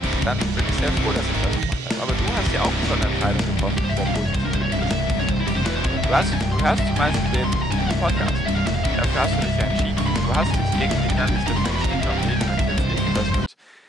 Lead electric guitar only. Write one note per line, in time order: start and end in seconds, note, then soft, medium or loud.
3.77 3.84 G4 medium
3.84 3.90 C5 medium
3.89 3.96 E5 medium
3.97 4.06 G5 loud
4.06 4.14 F5 medium
4.15 4.24 E5 medium
4.25 4.34 C#5 medium
4.35 4.45 C5 medium
4.45 4.53 A#4 medium
4.55 4.62 C5 medium
4.62 4.71 C#5 medium
4.72 4.81 E5 medium
4.82 4.89 F5 loud
4.89 5.18 E5 medium
5.19 5.30 C#5 medium
5.30 5.38 C5 medium
5.40 5.48 E4 medium
5.47 5.56 G4 medium
5.57 5.65 C5 loud
5.65 5.74 B4 medium
5.76 5.85 C5 medium
5.86 5.94 C#5 medium
5.97 6.04 E5 medium
6.05 6.13 E5 medium
6.13 6.22 F5 medium
6.22 6.33 G5 loud
6.33 6.41 G#5 loud
6.43 6.51 G5 medium
6.52 6.57 C6 loud
6.79 6.88 E5 loud
6.87 6.96 G5 medium
6.96 7.06 A#5 loud
7.05 7.14 G#5 medium
7.15 7.24 G5 medium
7.26 7.35 G#5 loud
7.35 7.44 A#5 loud
7.44 7.52 C6 medium
7.53 7.62 C6 medium
7.62 7.71 A#5 medium
7.71 7.78 G#5 loud
7.79 7.90 G5 medium
7.90 8.00 E5 loud
8.00 8.09 C#5 medium
8.07 8.17 C5 medium
8.17 8.26 A#4 medium
8.26 8.36 C5 medium
8.36 8.46 C#5 medium
8.45 8.55 E5 loud
8.55 8.65 F5 loud
8.67 8.75 E5 medium
8.75 8.84 F5 loud
8.84 8.94 E5 loud
8.94 9.03 C#5 medium
9.05 9.14 C5 medium
9.15 9.23 C#5 medium
9.24 9.33 E5 loud
9.33 9.42 F5 loud
9.42 9.79 E5 medium
9.98 10.06 C#6 loud
10.06 10.15 B5 loud
10.15 10.25 C6 medium
10.25 10.34 C#6 loud
10.36 10.41 C6 loud
10.43 10.48 A#5 loud
10.50 10.82 G5 medium
10.50 10.54 G#5 medium
10.82 10.90 F5 medium
10.90 10.99 E5 medium
10.99 11.09 F5 medium
11.09 11.17 G5 loud
11.17 11.27 G#5 loud
11.27 11.36 G5 loud
11.36 11.46 G#5 loud
11.47 11.56 A#5 loud
11.57 11.65 C6 loud
11.65 11.70 B5 loud
11.70 11.75 C#6 loud
11.75 11.81 B5 loud
11.82 11.92 A#5 loud
11.91 12.02 F5 medium
12.01 12.11 E5 medium
12.09 12.18 F5 medium
12.18 12.28 G5 loud
12.28 12.37 G#5 loud
12.37 12.48 G5 medium
12.48 12.58 F5 medium
12.57 12.68 E5 loud
12.68 12.78 C#5 medium
12.78 13.46 C5 medium